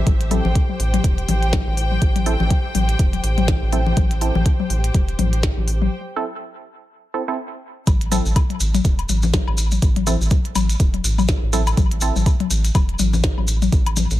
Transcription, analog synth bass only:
0.07 0.40 A1 loud
0.45 0.53 A1 medium
0.80 1.00 A1 medium
1.04 1.24 E1 medium
1.28 1.62 A1 medium
1.67 1.98 A1 loud
2.02 2.35 A1 loud
2.40 2.48 A1 medium
2.75 2.95 A1 medium
2.99 3.19 E1 medium
3.24 3.57 A1 medium
3.62 3.93 A1 loud
3.97 4.30 A1 loud
4.35 4.43 A1 medium
4.70 4.90 A1 medium
4.94 5.14 E1 medium
5.19 5.52 A1 medium
5.57 5.88 A1 loud
7.87 8.21 A1 loud
8.26 8.34 A1 medium
8.60 8.80 A1 medium
8.85 9.05 E1 medium
9.09 9.43 A1 medium
9.47 9.79 A1 loud
9.82 10.16 A1 loud
10.21 10.29 A1 medium
10.55 10.75 A1 medium
10.80 11.00 E1 medium
11.04 11.38 A1 medium
11.43 11.74 A1 loud
11.77 12.11 A1 loud
12.16 12.24 A1 medium
12.51 12.70 A1 medium
12.75 12.95 E1 medium
12.99 13.33 A1 medium
13.38 13.69 A1 loud
13.72 14.06 A1 loud
14.11 14.19 A1 medium

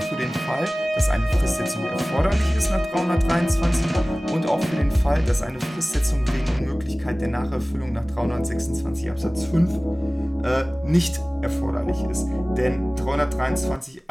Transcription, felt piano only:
0.00 1.32 E3 medium
0.00 1.34 G#3 medium
0.00 1.34 B3 medium
0.00 1.34 D#4 loud
1.32 1.80 E3 medium
1.32 1.81 F#3 medium
1.32 1.81 B3 medium
1.32 1.82 C#4 medium
1.82 2.92 E3 medium
1.82 2.93 F#3 medium
1.82 2.94 B3 medium
1.88 2.96 E4 medium
2.94 3.91 E3 medium
2.94 3.92 F#3 medium
2.98 3.94 B3 medium
2.98 3.95 E4 medium
3.94 4.43 F#3 medium
3.94 4.44 A3 medium
3.94 4.44 C#4 medium
3.94 4.45 D#4 loud
4.46 6.55 F#3 medium
4.46 6.57 A3 medium
4.51 6.58 C#4 medium
4.51 6.59 D#4 medium
6.59 7.07 E3 medium
6.59 7.08 G#3 medium
6.59 7.08 B3 medium
6.59 7.09 D#4 medium
7.10 8.20 E3 medium
7.10 8.21 G#3 medium
7.14 8.22 B3 medium
7.14 8.24 E4 medium
8.21 9.19 E3 medium
8.21 9.20 G#3 medium
8.21 9.21 B3 medium
8.28 9.22 E4 medium
9.22 9.71 E3 medium
9.22 9.72 G#3 medium
9.22 9.72 B3 medium
9.22 9.73 D#4 medium
9.74 11.83 E3 medium
9.74 11.84 G#3 medium
9.78 11.85 B3 medium
9.78 11.86 D#4 medium
11.86 12.35 F#3 medium
11.86 12.36 A3 medium
11.86 12.36 C#4 medium
11.86 12.37 D#4 medium
12.37 13.48 F#3 medium
12.37 13.49 A3 medium
12.42 13.50 C#4 medium
12.42 13.51 F#4 medium
13.49 13.76 F#3 medium
13.49 13.76 A3 medium
13.54 13.76 C#4 medium
13.54 13.76 F#4 medium

